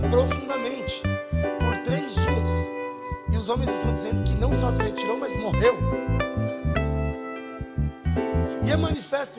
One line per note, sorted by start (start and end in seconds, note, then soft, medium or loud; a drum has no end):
0.03 0.36 E2 loud
0.03 0.78 D4 medium
0.03 0.79 F#4 medium
0.03 0.79 G4 medium
0.03 0.79 D5 loud
0.32 0.47 D5 loud
0.50 1.04 C5 loud
0.87 muted fingered electric bass stroke medium
1.05 1.12 G2 medium
1.05 1.57 D5 loud
1.33 1.40 E2 medium
1.43 1.98 D4 medium
1.43 1.98 F#4 medium
1.43 1.98 G4 medium
1.43 1.99 B4 medium
1.60 1.68 E2 medium
1.60 1.72 B4 medium
1.72 2.17 G4 medium
1.89 1.96 E3 medium
2.17 2.24 F2 loud
2.17 2.28 A4 medium
2.27 2.60 E2 loud
2.27 3.02 D4 medium
2.27 3.03 F#4 medium
2.27 3.03 G4 medium
2.27 3.36 B4 loud
2.27 3.03 B4 medium
3.11 muted fingered electric bass stroke medium
3.28 3.36 E2 medium
3.56 3.64 D2 loud
3.67 4.22 D4 medium
3.67 4.22 F#4 medium
3.67 4.22 G4 medium
3.67 4.23 B4 loud
3.84 3.92 D2 medium
4.12 4.20 G2 medium
4.23 4.36 B1 medium
4.40 4.48 A#1 medium
4.51 4.84 A1 loud
4.51 5.27 C4 medium
4.51 5.27 E4 medium
4.51 5.27 G4 medium
4.51 5.27 B4 loud
4.80 4.85 A4 medium
4.98 5.53 B4 medium
5.35 muted fingered electric bass stroke medium
5.52 5.60 C2 medium
5.52 5.58 C5 loud
5.65 6.16 C5 loud
5.80 5.88 A1 medium
5.91 6.46 C4 medium
5.91 6.47 E4 medium
5.91 6.47 G4 medium
5.91 6.47 B4 medium
6.08 6.16 A1 medium
6.20 6.76 D5 medium
6.37 6.45 A2 medium
6.65 6.73 D#2 medium
6.75 7.08 D2 loud
6.75 7.51 C4 medium
6.75 7.51 E4 medium
6.75 7.51 G4 medium
6.75 7.52 A4 medium
6.75 7.56 E5 loud
7.61 muted fingered electric bass stroke soft
7.78 7.85 D2 medium
8.06 8.13 E2 medium
8.16 8.71 C4 medium
8.16 8.44 E4 medium
8.16 8.44 G4 medium
8.16 8.44 A4 loud
8.34 8.42 E2 medium
8.45 8.61 A4 medium
8.45 8.61 D5 medium
8.62 8.70 A2 medium
8.62 8.72 G4 medium
8.62 8.72 C5 medium
8.73 8.85 F#2 medium
8.73 8.89 E4 medium
8.73 8.89 A4 medium
8.90 8.95 F2 medium
8.90 8.95 D4 medium
8.90 8.95 G4 medium